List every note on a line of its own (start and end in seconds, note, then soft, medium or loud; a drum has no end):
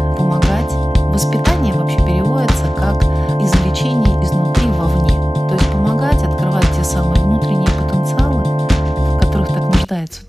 0.00 0.11 D2 loud
0.00 9.85 A3 medium
0.00 9.85 C4 medium
0.00 9.85 D4 medium
0.00 9.85 F4 medium
0.00 9.85 C5 medium
0.19 0.37 D3 medium
0.19 closed hi-hat medium
0.32 closed hi-hat soft
0.43 0.62 D2 loud
0.43 kick loud
0.43 snare loud
0.43 clap medium
0.58 snare soft
0.69 0.89 C#2 medium
0.69 open hi-hat medium
0.83 closed hi-hat soft
0.95 1.14 D2 loud
0.95 kick loud
0.95 closed hi-hat medium
1.22 1.40 D3 medium
1.22 closed hi-hat medium
1.35 closed hi-hat soft
1.46 1.66 D2 loud
1.46 kick loud
1.46 snare loud
1.46 clap medium
1.46 clap loud
1.72 1.92 D3 loud
1.72 closed hi-hat medium
1.87 closed hi-hat soft
1.98 2.17 D2 loud
1.98 kick medium
1.98 closed hi-hat medium
2.25 2.44 D3 medium
2.25 closed hi-hat medium
2.38 closed hi-hat soft
2.49 2.69 D2 medium
2.49 kick loud
2.49 snare loud
2.49 clap medium
2.64 snare soft
2.75 2.96 C#2 medium
2.75 open hi-hat medium
2.90 closed hi-hat soft
3.01 3.21 D2 loud
3.01 kick loud
3.01 closed hi-hat medium
3.15 closed hi-hat soft
3.28 3.47 D3 medium
3.28 closed hi-hat medium
3.42 closed hi-hat soft
3.53 3.73 D2 medium
3.53 kick loud
3.53 snare loud
3.53 clap medium
3.68 closed hi-hat soft
3.80 3.99 D3 medium
3.80 closed hi-hat medium
3.94 closed hi-hat soft
4.05 4.25 D2 loud
4.05 kick loud
4.05 closed hi-hat medium
4.32 4.51 D3 medium
4.32 closed hi-hat medium
4.45 closed hi-hat soft
4.56 4.76 D2 medium
4.56 kick loud
4.56 snare medium
4.56 clap medium
4.72 snare soft
4.83 5.03 C#2 medium
4.83 open hi-hat medium
4.97 closed hi-hat soft
5.09 5.28 D2 loud
5.09 kick loud
5.09 closed hi-hat medium
5.22 closed hi-hat soft
5.35 5.55 D3 loud
5.35 closed hi-hat medium
5.49 closed hi-hat soft
5.59 clap medium
5.61 5.80 D2 medium
5.61 kick loud
5.61 snare loud
5.61 clap medium
5.87 6.06 D3 loud
5.87 closed hi-hat medium
6.01 closed hi-hat soft
6.12 6.31 D2 loud
6.12 kick medium
6.12 closed hi-hat medium
6.38 6.58 D3 loud
6.38 closed hi-hat medium
6.51 closed hi-hat soft
6.63 6.83 D2 loud
6.63 kick loud
6.63 snare loud
6.63 clap loud
6.63 clap medium
6.78 closed hi-hat soft
6.89 7.10 C#2 medium
6.89 open hi-hat medium
7.03 closed hi-hat soft
7.15 7.35 D2 loud
7.15 kick loud
7.15 closed hi-hat medium
7.42 7.61 D3 loud
7.42 closed hi-hat medium
7.55 closed hi-hat soft
7.67 7.87 D2 medium
7.67 kick loud
7.67 snare loud
7.67 clap medium
7.80 closed hi-hat soft
7.93 8.13 D3 loud
7.93 closed hi-hat medium
8.07 closed hi-hat soft
8.19 8.38 D2 loud
8.19 kick loud
8.19 closed hi-hat medium
8.33 closed hi-hat soft
8.45 8.64 D3 medium
8.45 closed hi-hat medium
8.59 closed hi-hat medium
8.70 8.90 D2 medium
8.70 kick loud
8.70 snare loud
8.70 clap medium
8.85 snare soft
8.96 9.16 C#2 medium
8.96 open hi-hat medium
9.10 closed hi-hat soft
9.22 9.42 D2 loud
9.22 kick loud
9.22 closed hi-hat medium
9.35 closed hi-hat soft
9.49 9.68 D3 loud
9.49 closed hi-hat medium
9.61 closed hi-hat soft
9.74 9.85 D2 medium
9.74 kick loud
9.74 snare loud
9.74 clap medium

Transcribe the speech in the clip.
помогать. Воспитание вообще переводится как извлечение изнутри вовне. То есть помогать открывать те самые внутренние потенциалы, в которых так нуждается